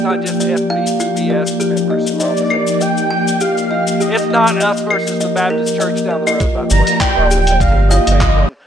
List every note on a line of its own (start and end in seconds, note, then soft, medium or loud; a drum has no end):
0.00 6.36 F3 medium
0.00 6.36 A#3 medium
0.00 1.56 F4 medium
0.00 6.36 G4 medium
0.10 0.39 G4 medium
0.27 shaker medium
0.40 0.56 D5 medium
0.40 shaker soft
0.57 shaker soft
0.70 0.86 F5 medium
0.87 shaker medium
1.00 1.16 F4 medium
1.00 shaker soft
1.17 shaker soft
1.30 1.59 D5 medium
1.47 shaker medium
1.60 3.98 D#4 medium
1.60 1.76 G4 medium
1.60 shaker soft
1.77 shaker soft
1.90 2.19 D#5 medium
2.07 shaker medium
2.20 2.83 D5 medium
2.20 2.36 D#5 medium
2.20 shaker soft
2.37 shaker soft
2.50 2.79 A#4 medium
2.50 claves medium
2.67 shaker medium
2.81 2.96 D#5 medium
2.81 3.10 G5 loud
2.81 shaker soft
2.98 shaker soft
3.10 3.26 G5 medium
3.10 3.43 G5 loud
3.28 shaker medium
3.41 3.56 G4 medium
3.41 4.03 F5 loud
3.41 shaker soft
3.58 shaker soft
3.71 3.99 D#5 medium
3.88 shaker medium
4.00 4.16 G4 medium
4.00 4.61 D#5 medium
4.00 shaker soft
4.18 shaker soft
4.30 4.59 D#5 medium
4.47 shaker medium
4.60 4.76 D#5 medium
4.60 shaker soft
4.77 shaker soft
4.90 5.19 A#4 medium
4.90 claves medium
5.07 shaker medium
5.21 5.36 D#5 medium
5.21 shaker soft
5.37 shaker soft
5.50 5.60 A#4 loud
5.67 shaker medium
5.80 5.96 D#5 medium
5.80 shaker soft
5.97 shaker soft
6.11 6.26 A#4 medium
6.27 6.39 D#5 medium
6.27 claves medium
6.27 shaker medium
6.40 8.49 F3 medium
6.40 8.49 A#3 medium
6.40 6.56 F4 medium
6.40 8.49 F4 medium
6.40 8.49 G4 medium
6.40 kick loud
6.40 closed hi-hat soft
6.40 shaker soft
6.71 6.82 G1 loud
6.71 6.99 D5 medium
6.71 7.02 A#5 loud
6.71 shaker medium
6.87 closed hi-hat medium
6.87 shaker soft
7.00 7.16 D5 loud
7.00 7.62 G5 loud
7.00 kick loud
7.00 clap loud
7.00 closed hi-hat soft
7.00 shaker soft
7.17 7.62 D1 loud
7.31 7.59 G4 medium
7.31 shaker medium
7.47 closed hi-hat medium
7.47 shaker soft
7.60 7.99 G1 medium
7.60 7.76 D5 medium
7.60 7.89 F5 loud
7.60 kick loud
7.60 closed hi-hat soft
7.60 shaker soft
7.89 8.49 D#5 loud
7.89 8.06 F5 loud
7.89 shaker medium
8.07 8.44 G1 medium
8.07 closed hi-hat medium
8.07 shaker soft
8.20 8.36 F4 medium
8.20 kick loud
8.20 clap loud
8.20 closed hi-hat soft
8.20 shaker soft